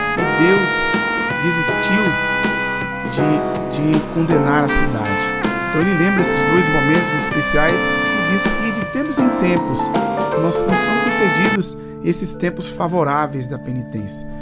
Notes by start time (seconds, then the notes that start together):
Already playing: F#1 G#4
0.04 ride
0.18 G#1 E3 G#3 D#4 F#4 A#4, kick, ride
0.55 kick, ride
0.93 D#1, snare, hi-hat pedal, ride
1.17 snare
1.29 B4, kick, ride
1.54 ride
1.68 E3 G#3 D#4 G#4, kick, ride
2.05 kick, ride
2.43 snare, hi-hat pedal, ride
2.81 kick, ride
3.05 snare
3.17 E3 G#3 D#4 F#4, kick, ride
3.55 kick, ride
3.79 ride
3.93 snare, hi-hat pedal, ride
4.30 C3 A#3 C4 A4, kick, ride
4.36 D3
4.68 G4, ride
5.05 A4, ride
5.29 ride
5.42 A#1 F4, snare, hi-hat pedal, ride
5.81 G4, kick, ride
6.05 ride
6.18 A1 D3 A#3 C4 G4 A4, kick, ride
6.27 A4
6.56 kick, ride
6.94 C2, snare, hi-hat pedal, ride
7.19 snare
7.31 D5, kick, ride
7.55 ride
7.68 A#1 D3 A#3 C4 A4, kick, ride
8.06 ride
8.30 ride
8.44 A1, snare, hi-hat pedal, ride
8.81 kick, ride
9.05 ride
9.17 G1 D3 A#3 C4 E4, kick, ride
9.56 A#5, kick, ride
9.79 A5
9.94 G#1 G4 A#4 F5, snare, hi-hat pedal, ride
10.17 A#4 D5, snare
10.31 A4 C5, ride
10.55 F4 A4, ride
10.68 A1 C#3 A3 B3 G#4 G#5, kick, ride
11.06 A4, ride
11.29 ride
11.44 B1, snare, hi-hat pedal, ride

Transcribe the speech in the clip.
e Deus desistiu de, de condenar a cidade. Então ele lembra esses dois momentos especiais e diz que de tempos em tempos nós nos são concedidos esses tempos favoráveis da penitência